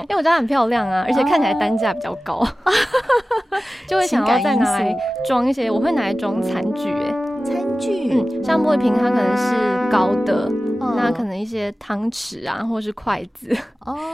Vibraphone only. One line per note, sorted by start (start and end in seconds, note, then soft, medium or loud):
0.75 1.11 F#5 medium
1.10 1.30 A5 loud
1.31 1.45 G5 medium
1.45 1.65 F#5 loud
1.66 1.72 E5 medium
1.79 2.12 D5 medium
3.88 4.04 D5 medium
4.23 4.59 G5 loud
4.57 4.94 F#5 loud
4.92 5.16 E5 medium
5.16 5.31 C5 medium
5.61 6.67 B3 medium
5.61 6.67 E4 medium
5.61 6.68 A4 medium
5.61 6.68 C#5 medium
7.35 7.93 B3 medium
7.35 7.93 E4 medium
7.35 7.94 A4 medium
7.35 7.46 C5 medium
7.46 7.98 C#5 medium
8.05 8.34 B3 medium
8.05 8.35 E4 medium
8.05 8.36 A4 medium
8.05 8.36 C#5 medium
8.40 9.46 G#3 medium
8.40 9.46 C#4 medium
8.40 9.47 F#4 medium
8.40 9.47 B4 medium
9.79 10.10 A3 medium
9.79 10.11 D4 medium
9.79 10.11 G4 medium
9.79 10.12 B4 loud
10.14 10.72 A3 medium
10.14 10.72 D4 medium
10.14 10.73 G4 medium
10.14 10.74 A4 medium
10.84 11.13 A3 medium
10.84 11.14 D4 medium
10.84 11.14 G4 medium
10.84 11.14 B4 medium